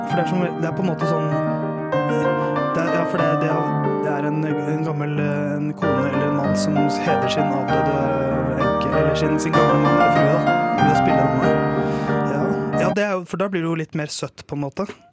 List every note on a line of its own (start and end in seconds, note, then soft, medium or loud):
0.10 0.69 D#3 soft
0.10 1.02 G5 medium
0.25 0.50 A#3 soft
0.41 0.65 G4 soft
0.56 0.80 D#4 soft
0.71 1.30 D#3 soft
0.86 1.11 A#3 soft
1.01 1.26 G4 soft
1.01 1.32 D5 medium
1.17 1.41 D#4 soft
1.31 1.91 D#3 soft
1.31 1.93 D#5 medium
1.47 1.71 A#3 soft
1.62 1.87 G4 soft
1.77 1.93 D#4 soft
1.92 2.53 D3 medium
1.92 2.08 C5 medium
2.09 2.34 A#3 soft
2.09 2.24 A#4 medium
2.25 2.49 F4 soft
2.25 2.55 C5 medium
2.41 2.56 D4 soft
2.56 3.01 C4 medium
2.56 2.87 D5 medium
2.73 2.97 D#4 soft
2.87 3.13 A4 soft
2.87 3.19 D#5 medium
3.02 3.18 C4 soft
3.18 3.83 D3 soft
3.18 3.51 D5 medium
3.35 3.61 C4 soft
3.50 3.77 F#4 soft
3.50 3.82 A4 medium
3.67 3.84 A3 soft
3.84 4.31 G3 soft
3.84 4.38 D4 soft
3.84 4.38 G4 soft
3.84 4.51 A4 medium
4.50 4.97 D3 soft
4.50 5.16 A#4 soft
5.16 5.62 G2 soft
5.82 6.13 G1 soft
5.82 6.13 G2 soft
5.82 5.97 G4 medium
5.82 5.98 A#4 medium
5.82 5.98 D5 medium
5.98 6.14 C5 medium
6.13 6.42 G3 soft
6.13 6.42 A#3 soft
6.13 6.42 D4 soft
6.13 6.45 D5 medium
6.44 6.75 G1 soft
6.44 6.75 G2 soft
6.44 6.75 D#5 medium
6.76 7.04 G3 soft
6.76 7.04 A#3 soft
6.76 7.04 D4 soft
6.76 7.07 F5 medium
7.06 7.37 G1 soft
7.06 7.37 G2 soft
7.06 7.21 A#4 medium
7.06 7.21 D5 medium
7.06 7.22 G5 medium
7.22 7.37 D#5 medium
7.38 7.66 G3 soft
7.38 7.66 A#3 soft
7.38 7.66 D4 soft
7.38 7.68 F5 medium
7.68 7.98 D#2 soft
7.68 7.98 D#3 soft
7.68 8.57 A#4 medium
7.68 8.57 D#5 medium
7.68 8.61 G5 medium
8.00 8.27 G3 soft
8.00 8.28 A#3 soft
8.00 8.28 D#4 soft
8.31 8.60 D#2 soft
8.31 8.60 D#3 soft
8.60 8.89 G3 soft
8.60 8.89 A#3 soft
8.60 8.89 D#4 soft
8.60 8.91 D5 medium
8.92 9.22 D#2 medium
8.92 9.22 D#3 soft
8.92 9.50 G4 medium
8.92 9.50 A#4 medium
8.92 9.53 D#5 medium
9.23 9.50 G3 soft
9.23 9.50 A#3 soft
9.23 9.50 D#4 soft
9.53 9.83 D2 medium
9.53 9.83 D3 medium
9.53 9.68 F4 medium
9.53 9.68 A#4 medium
9.53 9.68 D5 loud
9.69 9.84 C5 medium
9.85 10.13 F3 soft
9.85 10.13 A#3 soft
9.85 10.13 F4 soft
9.85 10.00 D5 medium
10.00 10.15 F5 medium
10.15 10.46 D2 medium
10.15 10.46 D3 medium
10.15 10.47 D#5 medium
10.47 10.75 F3 soft
10.47 10.76 A#3 soft
10.47 10.76 F4 medium
10.47 10.78 F5 medium
10.78 11.09 C2 medium
10.78 11.09 C3 medium
10.78 10.94 G5 medium
10.95 11.10 F5 medium
11.08 11.39 D#3 soft
11.08 11.39 A3 soft
11.08 11.39 A4 soft
11.08 11.41 D#5 medium
11.42 11.75 D2 soft
11.42 11.74 D3 medium
11.42 11.75 G4 medium
11.42 12.04 A#4 medium
11.42 12.08 D#5 medium
11.75 12.05 G3 soft
11.75 12.05 A#3 soft
11.75 12.05 G4 soft
12.08 12.40 D2 soft
12.08 12.40 D3 soft
12.08 12.40 G4 soft
12.08 12.70 A#4 soft
12.08 12.73 D5 medium
12.41 12.70 G3 soft
12.41 12.70 A#3 soft
12.41 12.70 G4 soft
12.73 12.94 D2 soft
12.73 12.94 D3 soft
12.73 12.89 D#5 medium
12.89 12.94 G5 medium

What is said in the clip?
For det er, som, det er på en måte sånn det er, Ja, for det det er, det er en, en gammel eh, en kone eller en mann som heder sin avdøde enke, eller sin, sin gamle mann eller frue, da, ved å spille denne. Ja, ja det er, for da blir det jo litt mer søtt, på en måte.